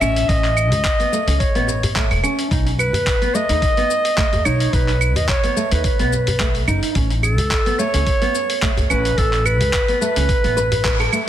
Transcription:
Already playing: clarinet E5
0.01 upright bass A1, nylon-string guitar C#4, claves, shaker
0.16 open hi-hat, shaker
0.28 upright bass A1, nylon-string guitar C#4, clarinet D#5, kick, open hi-hat, shaker
0.44 clap, open hi-hat, shaker
0.57 claves, shaker
0.72 upright bass C#2, open hi-hat, djembe bass, shaker
0.85 kick, clap, open hi-hat, shaker
1.00 nylon-string guitar B3, open hi-hat, shaker
1.12 nylon-string guitar A3, shaker
1.27 upright bass C#2, nylon-string guitar C#4, open hi-hat, djembe slap, shaker
1.40 clarinet C#5, kick, open hi-hat, shaker
1.55 upright bass A1, nylon-string guitar B3, open hi-hat, shaker
1.67 djembe tone, shaker
1.83 open hi-hat, djembe bass, shaker
1.96 nylon-string guitar A3, kick, clap, open hi-hat, shaker
2.11 upright bass E1, open hi-hat, claves, shaker
2.23 nylon-string guitar C#4, claves, shaker
2.39 open hi-hat, shaker
2.51 upright bass B1, nylon-string guitar D#4, kick, open hi-hat, shaker
2.67 open hi-hat, shaker
2.79 clarinet B4, djembe tone, claves, shaker
2.93 upright bass D#2, open hi-hat, djembe bass, shaker
3.07 kick, clap, open hi-hat, djembe slap, shaker
3.22 nylon-string guitar B3, open hi-hat, shaker
3.34 nylon-string guitar A3, clarinet D#5, shaker
3.49 upright bass D#2, nylon-string guitar D#4, open hi-hat, shaker
3.62 kick, open hi-hat, shaker
3.77 nylon-string guitar B3, open hi-hat, shaker
3.90 djembe slap, shaker
4.05 open hi-hat, shaker
4.18 nylon-string guitar A3, kick, clap, open hi-hat, shaker
4.33 upright bass D#2, open hi-hat, djembe bass, shaker
4.45 upright bass B1, nylon-string guitar D#4, clarinet C#5, claves, shaker
4.60 open hi-hat, shaker
4.73 upright bass B1, nylon-string guitar D#4, clarinet B4, kick, open hi-hat, shaker
4.88 clap, open hi-hat, shaker
5.01 claves, shaker
5.16 upright bass D#2, clarinet D#5, open hi-hat, djembe bass, shaker
5.29 clarinet C#5, kick, clap, open hi-hat, shaker
5.44 nylon-string guitar B3, open hi-hat, shaker
5.56 nylon-string guitar A3, shaker
5.72 upright bass D#2, nylon-string guitar D#4, clarinet B4, open hi-hat, djembe slap, shaker
5.84 clarinet B4, kick, open hi-hat, shaker
5.99 upright bass B1, nylon-string guitar B3, open hi-hat, shaker
6.13 djembe tone, shaker
6.27 open hi-hat, djembe bass, shaker
6.40 nylon-string guitar A3, kick, clap, open hi-hat, shaker
6.55 open hi-hat, shaker
6.68 upright bass F#1, nylon-string guitar D#4, claves, shaker
6.83 open hi-hat, shaker
6.95 upright bass A1, nylon-string guitar C#4, kick, open hi-hat, shaker
7.10 open hi-hat, shaker
7.23 clarinet A4, djembe tone, claves, shaker
7.38 upright bass C#2, open hi-hat, djembe bass, shaker
7.51 kick, clap, open hi-hat, shaker
7.66 nylon-string guitar B3, open hi-hat, shaker
7.79 nylon-string guitar A3, clarinet C#5, shaker
7.94 upright bass C#2, nylon-string guitar C#4, open hi-hat, shaker
8.07 kick, open hi-hat, shaker
8.22 nylon-string guitar B3, open hi-hat, shaker
8.34 djembe slap, shaker
8.50 open hi-hat, shaker
8.62 nylon-string guitar A3, kick, clap, open hi-hat, shaker
8.77 upright bass C#2, open hi-hat, djembe bass, shaker
8.90 upright bass A1, nylon-string guitar C#4, clarinet B4, claves, shaker
9.05 open hi-hat, shaker
9.18 upright bass A1, nylon-string guitar C#4, clarinet A4, kick, open hi-hat, shaker
9.33 clap, open hi-hat, shaker
9.45 clarinet B4, djembe tone, claves, shaker
9.61 upright bass C#2, open hi-hat, djembe bass, shaker
9.73 kick, clap, open hi-hat, shaker
9.88 nylon-string guitar B3, open hi-hat, shaker
10.01 nylon-string guitar A3, clarinet B4, shaker
10.16 upright bass C#2, nylon-string guitar C#4, open hi-hat, djembe slap, shaker
10.29 kick, open hi-hat, shaker
10.44 upright bass A1, nylon-string guitar B3, open hi-hat, shaker
10.57 nylon-string guitar B4, djembe tone, shaker
10.72 open hi-hat, djembe bass, shaker
10.85 nylon-string guitar B4, kick, clap, open hi-hat, shaker
11.00 nylon-string guitar A4, open hi-hat, claves, shaker
11.12 nylon-string guitar A3, claves, shaker

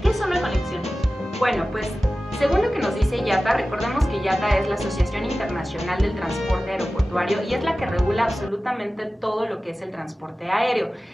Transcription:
Already playing: tonewheel organ G#4, upright piano D#5
0.04 fingered electric bass C2, upright piano C3 G3 C4 D#4 G4 C5, tonewheel organ G3 C4 C#4, horn section C4 D#4 G4 C5, kick, crash
0.10 tonewheel organ D#4
0.33 fingered electric bass C#2, horn section C4 D#4 G4 C5, snare, ride
0.44 upright piano G3 C4 D#4 G4 C5
0.54 fingered electric bass D#2, kick, ride
0.83 upright piano G3 C4 D#4 G4 D#5, horn section C#4 C#5, snare, ride
1.03 fingered electric bass G2, horn section C4 D#4 G4 C5, kick, ride
1.19 upright piano G3 C4 D#4 G4 C5
1.33 snare, ride
1.53 fingered electric bass F#1, upright piano G3 C4 D#4 G4 D#5, ride
1.82 fingered electric bass G1, snare, ride
2.01 fingered electric bass G#1, upright piano G#2 G#3 C4 D#4 G#4 C5, horn section G#3 C4 D#4 G#4, tonewheel organ G#3 B3 D#4, kick, ride
2.10 tonewheel organ C4
2.32 fingered electric bass C#2, snare, ride
2.43 upright piano G#3 C4 D#4 G#4 C5
2.52 fingered electric bass D#2, kick, ride
2.81 upright piano G#3 C4 D#4 G#4 C5, snare, ride
3.02 fingered electric bass C2, upright piano C3, tonewheel organ F#3 G#3 C4 D#4 G#4, kick, ride
3.17 upright piano C4 D#4 F#4 G#4 C5
3.31 upright piano F#5, snare, ride
3.51 fingered electric bass B1, upright piano C4 D#4 F#4 G#4 C5 A#5, ride
3.80 fingered electric bass C2, snare, ride
4.01 fingered electric bass C#2, upright piano C#3 G#3 C#4 F4 G#4 C#5, tonewheel organ G#3 C#4 F4, horn section C4 F4 G#4 C5, kick, ride
4.29 fingered electric bass D#2, horn section C4 F4 G#4 C5, snare, ride
4.41 upright piano G#3 C#4 F4 G#4 C#5
4.51 fingered electric bass C#2, kick, ride
4.79 fingered electric bass A#1, upright piano G#3 C#4 F4 G#4 C5, horn section C#4 C#5, snare, ride
4.99 fingered electric bass G#1, horn section C4 F4 G#4 C5, kick, ride
5.15 upright piano G#3 C#4 F4 G#4 C#5
5.29 snare, ride
5.49 fingered electric bass C#2, upright piano G#3 C#4 F4 G#4 C#5, ride
5.78 fingered electric bass D2, snare, ride
5.99 fingered electric bass D#2, upright piano D#3 G3 A#3 D#4 G4 A#4, horn section A#3 D#4 G4 A#4, tonewheel organ A#3 D#4 G4, kick, ride
6.28 fingered electric bass C2, snare, ride
6.40 upright piano G3 A#3 D#4 G4 C#5
6.50 fingered electric bass A#1, kick, ride
6.79 upright piano G3 A#3 D#4 G4 C5, snare, ride
6.99 fingered electric bass G2, kick, ride
7.14 upright piano G3 A#3 D#4 G4 C5
7.29 snare, ride
7.49 fingered electric bass D#2, upright piano G3 A#3 D#4 G4 A#4, horn section A#3 A#4, snare
7.78 fingered electric bass E2, horn section C#4 C#5, mid tom
7.88 floor tom
7.98 fingered electric bass F2, upright piano G#3 C4 F4 G#4 C5, tonewheel organ C4 F4 G4, horn section C4 F4 G#4 C5, kick, ride
8.05 tonewheel organ G#4
8.28 fingered electric bass C#2, horn section G#3 C4 F4 G#4, snare, ride
8.37 upright piano G#3 C4 F4 G#4 D#5

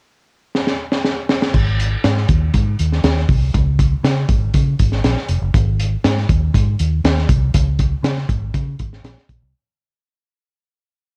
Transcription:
0.55 snare
0.67 snare
0.92 snare
1.05 snare
1.29 snare
1.42 snare
1.54 fingered electric bass G#1, kick, crash
1.80 closed hi-hat
2.04 fingered electric bass G#2, snare, closed hi-hat
2.17 snare
2.29 fingered electric bass D#2, kick, closed hi-hat
2.54 fingered electric bass G#2, kick, closed hi-hat
2.79 fingered electric bass D#2, closed hi-hat
2.93 snare
3.04 fingered electric bass D#2, snare, closed hi-hat
3.17 snare
3.29 fingered electric bass C2, kick, open hi-hat
3.54 fingered electric bass C#2, kick, closed hi-hat
3.79 kick, closed hi-hat
4.04 fingered electric bass C#3, snare, closed hi-hat
4.28 fingered electric bass G#1, kick, closed hi-hat
4.54 fingered electric bass C#3, kick, closed hi-hat
4.79 fingered electric bass G#1, kick, closed hi-hat
4.92 snare
5.04 fingered electric bass A#1, snare, closed hi-hat
5.17 snare
5.28 fingered electric bass F1, closed hi-hat
5.41 fingered electric bass F#1
5.54 fingered electric bass G#1, kick, closed hi-hat
5.80 closed hi-hat
6.04 fingered electric bass G#2, snare, closed hi-hat
6.18 snare
6.29 fingered electric bass D#2, kick, closed hi-hat
6.54 fingered electric bass G#2, kick, closed hi-hat
6.79 fingered electric bass D#2, closed hi-hat
7.04 fingered electric bass D#2, snare, closed hi-hat
7.18 snare
7.29 fingered electric bass C2, kick, closed hi-hat
7.54 fingered electric bass C#2, kick, closed hi-hat
7.79 kick, closed hi-hat
8.03 fingered electric bass C#3, snare, closed hi-hat
8.18 snare
8.29 fingered electric bass G#1, kick, closed hi-hat
8.54 fingered electric bass C#3, kick, closed hi-hat
8.79 fingered electric bass G#1, kick, closed hi-hat
8.93 snare
9.04 fingered electric bass A#1, snare, closed hi-hat
9.18 snare
9.29 fingered electric bass A#1, kick, closed hi-hat
9.42 fingered electric bass C2

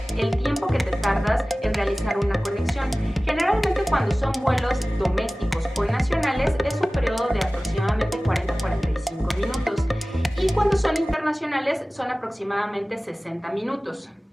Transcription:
0.09 analog synth bass A1, closed hi-hat
0.22 synth pluck G4, mid tom
0.33 kick, low woodblock
0.45 analog synth bass A2, cross-stick
0.56 closed hi-hat, low woodblock
0.69 analog synth bass E2, mid tom
0.80 finger snap, kick, high woodblock
0.93 analog synth bass A1, cross-stick, low woodblock
1.04 closed hi-hat
1.16 low woodblock
1.27 analog synth bass A1, kick
1.40 cross-stick
1.51 synth pluck C5, closed hi-hat, low woodblock
1.64 analog synth bass A1, synth pluck C5
1.74 finger snap, kick, low woodblock
1.87 cross-stick
1.98 analog synth bass A1, closed hi-hat
2.11 high woodblock, low woodblock
2.22 kick
2.34 analog synth bass A2, cross-stick, mid tom, low woodblock
2.45 closed hi-hat
2.58 analog synth bass E2
2.69 finger snap, kick, low woodblock
2.82 analog synth bass A1, cross-stick
2.93 closed hi-hat, mid tom, low woodblock
3.16 analog synth bass A1, kick
3.29 cross-stick, low woodblock
3.40 closed hi-hat, high woodblock
3.52 analog synth bass A1, low woodblock
3.63 finger snap, kick
3.76 cross-stick
3.87 analog synth bass A1, closed hi-hat, low woodblock
4.00 mid tom
4.11 kick, low woodblock
4.23 analog synth bass A2, cross-stick
4.34 closed hi-hat
4.47 analog synth bass E2, mid tom, low woodblock
4.58 finger snap, kick
4.71 analog synth bass A1, cross-stick, high woodblock, low woodblock
4.82 closed hi-hat
5.05 analog synth bass A1, kick, low woodblock
5.18 cross-stick
5.29 closed hi-hat, low woodblock
5.42 analog synth bass A1
5.52 finger snap, kick
5.65 cross-stick, low woodblock
5.76 analog synth bass A1, closed hi-hat
5.89 mid tom, low woodblock
6.00 kick, high woodblock
6.12 analog synth bass A1, cross-stick, mid tom
6.23 closed hi-hat, low woodblock
6.36 analog synth bass E1
6.47 kick, cross-stick, low woodblock
6.60 analog synth bass E2, cross-stick
6.71 closed hi-hat, mid tom
6.83 cross-stick, low woodblock
6.94 analog synth bass A1, kick, low woodblock
7.07 cross-stick, high woodblock
7.18 closed hi-hat
7.30 analog synth bass A1, low woodblock
7.41 finger snap, kick
7.54 cross-stick, low woodblock
7.65 analog synth bass A1, closed hi-hat
7.78 synth pluck G4, mid tom
7.88 kick, low woodblock
8.01 analog synth bass A2, cross-stick
8.12 synth pluck E4, closed hi-hat, low woodblock
8.25 analog synth bass E2, mid tom
8.36 finger snap, kick, high woodblock
8.49 analog synth bass A1, cross-stick, low woodblock
8.60 closed hi-hat
8.72 low woodblock
8.83 analog synth bass A1, kick
8.96 cross-stick
9.07 closed hi-hat, low woodblock
9.20 analog synth bass A1
9.30 finger snap, kick, low woodblock
9.43 cross-stick
9.54 analog synth bass A1, closed hi-hat
9.67 synth pluck E4, high woodblock, low woodblock
9.78 synth pluck E4, kick
9.90 analog synth bass A2, cross-stick, mid tom, low woodblock
10.01 closed hi-hat
10.14 analog synth bass E2
10.25 finger snap, kick, low woodblock
10.38 analog synth bass A1, cross-stick
10.49 closed hi-hat, mid tom, low woodblock
10.72 analog synth bass A1, kick
10.85 cross-stick, low woodblock
10.96 closed hi-hat, high woodblock
11.09 analog synth bass A1, low woodblock

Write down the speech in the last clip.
el tiempo que te tardas en realizar una conexión. Generalmente cuando son vuelos domésticos o nacionales es un periodo de aproximadamente 40-45 minutos y cuando son internacionales son aproximadamente 60 minutos.